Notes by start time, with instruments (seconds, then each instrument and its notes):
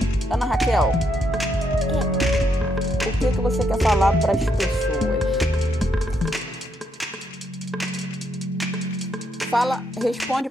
Already playing: ambient pad B2 A3 E4
0.01 fm bass F#1, ambient pad C#3, closed hi-hat
0.14 ambient pad F#3, kick, closed hi-hat
0.21 ambient pad G#4, closed hi-hat
0.34 kick, closed hi-hat
0.41 soft synth lead F#5, closed hi-hat
0.54 kick, closed hi-hat
0.61 fm bass B1, clap, closed hi-hat
0.67 closed hi-hat
0.74 cross-stick
0.81 soft synth lead E5, kick, closed hi-hat
0.94 closed hi-hat, high tom
1.01 kick, closed hi-hat
1.14 closed hi-hat
1.21 kick, closed hi-hat
1.34 cross-stick, closed hi-hat
1.41 clap, closed hi-hat
1.54 kick, closed hi-hat
1.61 soft synth lead D#5, closed hi-hat
1.74 kick, closed hi-hat
1.81 soft synth lead C#5, closed hi-hat
1.94 kick, closed hi-hat
2.01 cross-stick, closed hi-hat
2.14 closed hi-hat
2.21 fm bass B1, kick, clap, closed hi-hat
2.25 kick, clap
2.28 kick, clap
2.34 kick, cross-stick, clap, closed hi-hat
2.39 fm bass F#1, kick, clap
2.41 kick, closed hi-hat
2.54 closed hi-hat
2.61 kick, cross-stick
2.64 cross-stick
2.67 cross-stick
2.71 cross-stick
2.77 cross-stick, closed hi-hat
2.84 closed hi-hat
2.88 closed hi-hat
2.91 kick, closed hi-hat
2.94 closed hi-hat
3.01 cross-stick, clap
3.14 kick, closed hi-hat
3.21 fm bass A1, ambient pad C3, soft synth lead A4, closed hi-hat
3.34 kick, closed hi-hat
3.44 ambient pad B2
3.54 closed hi-hat
3.61 kick, closed hi-hat
3.74 closed hi-hat
3.81 fm bass D#2, kick, clap, closed hi-hat
3.84 ambient pad A4, kick, clap
3.88 clap
3.91 kick, cross-stick, clap, closed hi-hat
3.97 soft synth lead E5, kick
4.01 kick, closed hi-hat
4.14 high tom
4.21 closed hi-hat
4.34 fm bass A1, kick, closed hi-hat
4.41 fm bass A1, closed hi-hat
4.48 cross-stick
4.54 kick, closed hi-hat
4.56 closed hi-hat
4.58 closed hi-hat
4.59 soft synth lead C5, clap, closed hi-hat
4.61 closed hi-hat
4.74 kick, closed hi-hat
4.81 closed hi-hat
4.94 closed hi-hat
5.01 kick, closed hi-hat, high tom
5.21 kick, cross-stick, closed hi-hat
5.34 closed hi-hat
5.41 fm bass D#2, kick, clap, closed hi-hat
5.54 cross-stick, closed hi-hat
5.59 closed hi-hat
5.61 closed hi-hat
5.74 closed hi-hat
5.81 fm bass E1, cross-stick, closed hi-hat
5.94 kick, cross-stick
5.97 cross-stick
6.01 cross-stick, closed hi-hat
6.07 cross-stick
6.14 kick, closed hi-hat
6.21 cross-stick, closed hi-hat, high tom
6.25 cross-stick, closed hi-hat
6.28 cross-stick
6.34 cross-stick, clap, closed hi-hat
6.37 ambient pad C#3, closed hi-hat
6.41 ambient pad F#3, closed hi-hat
6.48 ambient pad A3
6.54 closed hi-hat
6.61 closed hi-hat
6.65 ambient pad E4
6.74 closed hi-hat
6.81 cross-stick, closed hi-hat
6.94 closed hi-hat
7.01 clap, closed hi-hat
7.14 cross-stick, closed hi-hat
7.18 ambient pad G#4, closed hi-hat
7.34 closed hi-hat
7.41 closed hi-hat
7.54 closed hi-hat
7.61 closed hi-hat
7.67 closed hi-hat
7.74 cross-stick
7.81 clap, closed hi-hat
7.85 closed hi-hat
7.88 closed hi-hat
7.94 closed hi-hat
7.99 closed hi-hat
8.01 closed hi-hat
8.14 closed hi-hat
8.21 closed hi-hat
8.34 closed hi-hat
8.41 closed hi-hat
8.61 clap, closed hi-hat
8.74 cross-stick, closed hi-hat
8.81 closed hi-hat
8.94 closed hi-hat
8.99 closed hi-hat
9.01 closed hi-hat
9.14 cross-stick, closed hi-hat
9.21 closed hi-hat
9.34 closed hi-hat
9.41 cross-stick, clap, closed hi-hat
9.61 ambient pad C3, closed hi-hat
9.74 closed hi-hat
9.89 ambient pad B3
9.94 closed hi-hat
10.01 cross-stick, closed hi-hat
10.14 closed hi-hat
10.21 clap, closed hi-hat
10.34 closed hi-hat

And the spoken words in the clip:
Ana Raquel, Que o que que você quer falar para as pessoas? Fala, responde